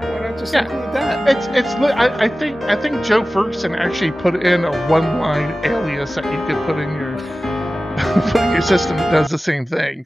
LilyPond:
<<
  \new Staff \with { instrumentName = "Grand piano" } { \time 6/8 \key ees \major \tempo 4. = 65 <ees' bes'>4 <g' ees''>8 <aes' f''>8 <bes' g''>8 <aes' f''>8 | <g' ees''>4 <ees' c''>8 <ees' bes'>4. | <c' g'>4 <ees' c''>8 <f' d''>16 <aes' f''>16 <g' ees''>8 <f' d''>8 | <ees' c''>4 <c' aes'>8 <c' g'>4. |
<c' aes'>4 <g' ees''>8 <aes' f''>8 <bes' g''>8 <aes' f''>8 | }
  \new Staff \with { instrumentName = "Grand piano" } { \clef bass \time 6/8 \key ees \major <ees,, ees,>16 g16 ees'16 bes16 g16 ees'16 bes,,16 aes16 d'16 c'16 aes16 d'16 | <ees,, ees,>16 g16 ees'16 bes16 g16 ees'16 bes,16 g16 ees'16 bes16 g16 ees'16 | c,16 g16 ees'16 c'16 g16 ees'16 g,,16 g16 f'16 b16 g16 f'16 | c,16 g16 ees'16 c'16 g16 ees'16 g,16 g16 ees'16 c'16 g16 ees'16 |
aes,,16 f16 ees'16 c'16 f16 ees'16 ees,16 f16 ees'16 c'16 f16 ees'16 | }
>>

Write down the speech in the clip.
why not just Yeah. include that? It's it's. I, I think I think Joe Ferguson actually put in a one line alias that you could put in your put in your system that does the same thing.